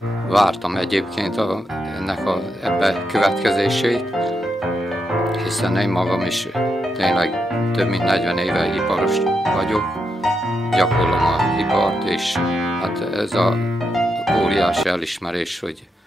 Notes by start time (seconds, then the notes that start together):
Already playing: A#1 A#2 D4 F4 A#4
0.24 F3 A#3 D4
0.73 F1 F2
1.22 F3 A#3 D4
1.69 D#2
2.18 G3 C4 D#4 D5
2.31 D#5
2.65 F2 A3 A4 C5 F5
2.96 D#5
3.15 G3 A3 D#4 C5 D#5 G5
3.46 A4 C5 F5
3.65 C3
3.94 D#5
4.13 F3 A3 D#4 A4 C5 F5
4.43 C5
4.62 F2 A4 C5 D#5
4.91 D5
5.09 A1 A2 F4 A4 C5
5.58 A#2 D4
6.06 F3 A#3 D4 D5
6.21 D#5
6.54 C3 A4 C5 F5
6.84 D#5
7.03 F3 A3 D#4 C5 D#5 G5
7.33 A#4 D5 F5
7.50 A#2 D4
7.80 D#5
8.00 F3 A#3 D4 A#4 D5 F5
8.31 C5
8.48 D#2 G3 D5
8.78 C5
8.97 G3 A#3 D#4 G4 A#4 D#5
9.26 G5
9.45 D#2 F#3 D#5 F#5 A#5
9.75 C6
9.95 F#3 A#3 D#4
10.24 D#5 F#5 A#5
10.42 A#2
10.73 A#4 D#5 F#5
10.91 C#1 C#2
11.20 A#5
11.39 C2 E3 A5
11.69 C5 E5 G5
11.87 G3 A#3 E4
12.35 F2 A3
12.83 F3 A3 D#4
13.32 A#2 D4
13.80 F3 A#3 D4 D#5
13.94 F5
14.27 D#2 G3 D5 D#5 G5
14.57 F5
14.76 D#3 A#3 D4 G4 A#4 D#5